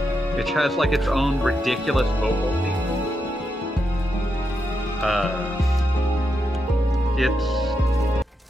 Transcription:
Already playing: D#1 D#3 F#3 C#4 F4 C#5 D#5 F5 D#6
0.10 F4
0.32 F#3
0.46 C#4 F4 A#4
0.68 C#4
0.83 F#1 F#3 A3 C#4 E4 G#4 A4 F#5 G#5 E6
1.05 E4
1.20 G#4
1.41 C#2 E4 C#5
1.56 G#4
1.78 A3
1.93 F#1 D#4 G#4 B4
2.14 E4
2.29 F#3 A3 C#4 E4 G#4 A4
2.51 F#2 E4
2.67 G#4
2.78 F#1
2.87 B3 E4 G#4
3.04 G#4
3.25 A3
3.40 G#4
3.61 E4
3.76 F1 F3 F4 F5 G5 D#6
3.97 D#4
4.12 G3 G#3 D#4 G4
4.34 D#4
4.49 G4
4.71 G#3
4.86 G4
5.07 D#4
5.23 F3
5.44 D#4
5.59 C2 G4
5.81 D#4
5.95 G#3 C4 D#4 G4 G#4
6.17 G#3
6.33 G4
6.54 D#4
6.68 A#1 G#3 A#3 C4 C#4 A#4 G#5 A#5
6.90 G#4
7.06 C5
7.26 D#4 G#4 C5
7.42 C5
7.63 C#4
7.78 A#1 C4 G#4 C5
8.00 G#4
8.08 C5
8.14 A#3 C#4 A#4

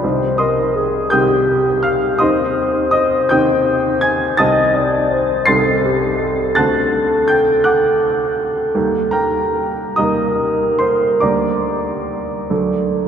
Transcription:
0.03 C2 D#3 C4 G4 C5
0.38 A#4 D#5 C6 D#6
0.76 G#4
1.10 C2 D#3 C4 G4 G5 D#6 G6
1.83 F5 F6
2.19 D#2 D#3 C4 G4 C5 D#5 C6 D#6
2.91 D#5 D#6
3.29 D#2 D#3 C4 G4 G5 D#6 G6
4.01 G#5 G#6
4.37 C2 D#3 C4 G4 D#5 A5 D#6 A6
4.75 D5
5.12 C5
5.46 C2 D#3 C4 G4 A4 C6 A6 C7
5.85 G4
6.21 A4
6.55 D2 D3 C4 F#4 A5 F#6 A6
7.28 G5 G6
7.64 F#5 D6 F#6
8.75 D#2 G3 A#3 G4
9.11 A#4 G5 A#5
9.96 D#2 G3 A#3 G4 A#4 D#5 A#5 D#6
10.79 C5 C6
11.20 D2 G3 A#3 G4 D5 A#5 D6
12.50 D2 F#3 A3 A4

